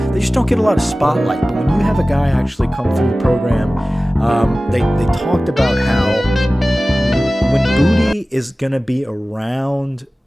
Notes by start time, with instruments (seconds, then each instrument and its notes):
Already playing: slap bass C2, grand piano G3 A#3 D4 G4
0.12 slap bass B1
0.51 slap bass F#2
0.63 grand piano F#3 A#3 C#4 D#4
0.77 slap bass A#1, grand piano F5
0.92 grand piano F#5
1.03 slap bass B2, grand piano A#4
1.14 grand piano F#3 A#3 C#4 D#4 C#5
1.30 grand piano F#5
1.42 slap bass A#1, grand piano F5
1.53 grand piano F#3 A#3 C#4 D#4 F#5, muted slap bass stroke
1.67 slap bass F#1, grand piano G#5
1.83 grand piano B5
1.93 slap bass F1, grand piano A5
2.33 slap bass C2
2.59 slap bass E1
2.72 grand piano G#5
2.84 slap bass F2, grand piano G3 A3 C4 E4
2.96 grand piano G3 A3 C4 G4 F#5
3.10 grand piano G3 A3 C4 D4
3.23 slap bass E1, grand piano G3 A3 C4 E4 E5
3.37 muted slap bass stroke
3.49 slap bass E1, grand piano G3 A3 C4 D4
3.76 slap bass F#1
4.15 slap bass C#2
4.28 grand piano G#3 A#3 C#4 F4
4.43 slap bass F1
4.55 grand piano G#5
4.68 slap bass F#2
4.79 slap bass G1, grand piano A3 B3 D4 F4 G5
5.08 slap bass F1, grand piano F5
5.19 grand piano A3 B3 D4 G4, muted slap bass stroke
5.33 slap bass E2
5.57 slap bass C2, lead electric guitar B4
5.84 grand piano G3 B3 D4 E4
5.99 slap bass G2
6.11 muted slap bass stroke
6.24 slap bass B1, grand piano G3 B3 D4 G4
6.36 lead electric guitar C5
6.50 slap bass B1
6.62 lead electric guitar D5
6.76 grand piano G3 B3 D4 E4
6.89 slap bass C2
7.13 slap bass C2, grand piano G3 B3 D4 E4, lead electric guitar E5
7.41 slap bass C2
7.65 grand piano B2 G3 D4 G4, lead electric guitar C5
7.81 slap bass E2
8.06 slap bass B1, grand piano G3 B3 D4 E4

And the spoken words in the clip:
They just don't get a lot of spotlight. But when you have a guy actually come through the program, um, they they talked about how when Boutte is going to be around